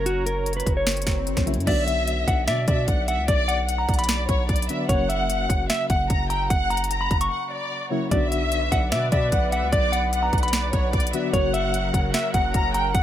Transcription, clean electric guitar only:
0.06 F#4
0.26 A#4
0.57 B4
0.77 C#5
1.67 D5
1.87 E5
2.28 F#5
2.48 E5
2.68 D5
3.08 F#5
3.28 D5
3.48 F#5
3.78 A#5
3.99 B5
4.89 C#5
5.09 E5
5.49 F#5
5.70 E5
5.90 F#5
6.30 A#5
6.50 F#5
6.70 A#5
7.01 B5
7.21 C#6
8.12 D5
8.32 E5
8.72 F#5
8.92 E5
9.12 D5
9.53 F#5
9.72 D5
9.92 F#5
10.23 A#5
10.43 B5
11.33 C#5
11.54 E5
11.94 F#5
12.14 E5
12.34 F#5
12.74 A#5
12.95 F#5

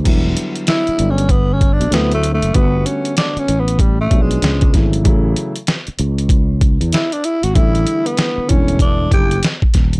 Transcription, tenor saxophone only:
0.69 E4
1.10 C#4
1.31 B3
1.53 C#4
1.73 D4
1.94 B3
2.14 A3
2.34 A3
2.54 B3
2.86 C#4
3.18 D4
3.38 C#4
3.60 B3
3.80 G3
4.01 A3
4.22 G#3
6.93 E4
7.13 D4
7.25 E4
7.44 F#4
7.55 E4
8.07 B3
8.49 C#4
8.82 D4
9.13 G4

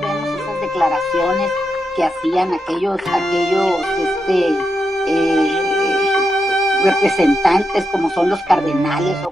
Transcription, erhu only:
0.00 D5
0.39 C5
2.34 D5
2.42 C5
2.49 A#4
2.58 C5
3.05 F5
3.83 G5
4.20 G5
8.49 D5
8.90 F5

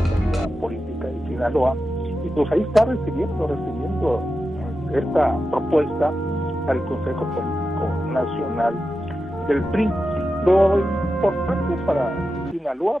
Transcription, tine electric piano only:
Already playing: G#3 C4 D#4 F4
0.42 D#2 F#3 A#3
0.50 F5
5.00 G#3 C4
5.05 D#4 F4
9.56 D#2 F#3 A#3
9.62 C#4 F4

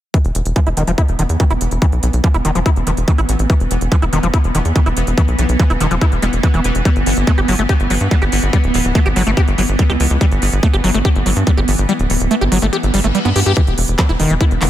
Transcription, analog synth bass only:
0.24 E1
0.35 E1
0.45 E1
0.66 E1
0.77 E1
0.87 E1
1.08 E1
1.19 E1
1.29 E2
1.50 E1
1.61 E1
1.71 E1
1.92 B1
2.03 B1
2.13 B1
2.34 E1
2.45 E1
2.55 E1
2.76 E1
2.87 E1
2.97 E1
3.18 A1
3.29 A1
3.39 A1
3.60 E1
3.71 E1
3.81 E1
4.02 E1
4.13 E1
4.23 E1
4.44 E1
4.55 E1
4.65 E2
4.86 E1
4.97 E1
5.07 E1
5.28 B1
5.38 B1
5.49 B1
5.70 E1
5.80 E1
5.91 E1
6.12 E1
6.22 E1
6.33 E1
6.54 E1
6.64 E1
6.75 E1
6.96 G1
7.06 G1
7.17 G1
7.38 G1
7.48 G1
7.59 G1
7.80 G1
7.90 G1
8.01 G2
8.22 G1
8.32 G1
8.43 G1
8.64 D1
8.74 D1
8.85 D1
9.06 G1
9.16 G1
9.27 G1
9.48 G1
9.58 G1
9.69 G1
9.90 C#2
10.00 C#2
10.10 C#2
10.32 G1
10.42 G1
10.53 G1
10.73 G1
10.84 G1
10.94 G1
11.15 G1
11.26 G1
11.36 G2
11.57 G1
11.68 G1
11.78 G1
11.99 D1
12.10 D1
12.20 D1
12.41 G1
12.52 G1
12.62 G1
12.83 G1
12.94 G1
13.04 G1
13.25 G2
13.36 G2
13.46 G2
13.67 E1
13.78 E1
13.88 E1
14.09 E1
14.20 E1
14.30 E1
14.51 E1
14.62 E1

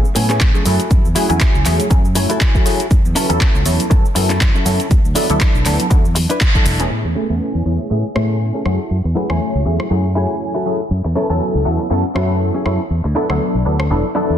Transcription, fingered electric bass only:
0.16 A2
0.66 F#2
0.91 F#2
1.05 E2
1.30 E2
1.55 C#2
1.66 E2
1.91 F#2
2.91 F#2
3.05 E2
3.30 E2
3.55 C#2
3.66 E2
3.91 F#2
4.16 F#2
4.66 F#2
4.91 E2
5.05 D2
5.30 D2
5.55 B1
5.66 D2
5.91 E2
6.66 E1
6.91 A2
7.04 E2
7.30 E2
7.55 E2
7.65 E2
7.91 A2
8.16 A2
8.65 F#2
8.91 F#2
9.05 E2
9.30 E2
9.55 C#2
9.66 E2
9.91 F#2
10.91 F#2
11.05 E2
11.30 E2
11.55 C#2
11.66 E2
11.90 F#2
12.15 F#2
12.66 F#2
12.90 E2
13.05 D2
13.30 D2
13.55 B1
13.66 D2
13.91 E1
14.30 E2

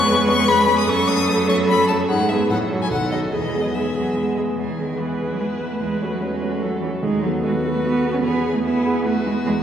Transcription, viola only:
Already playing: B4
0.87 A4
2.09 G#4
2.50 A4
2.91 A4
3.32 G#4
3.74 G#4
4.57 G#4
4.98 B4
5.80 B4
6.61 A4
7.03 G#4
7.42 F#4
8.24 G#4
8.64 G#4
9.05 B4

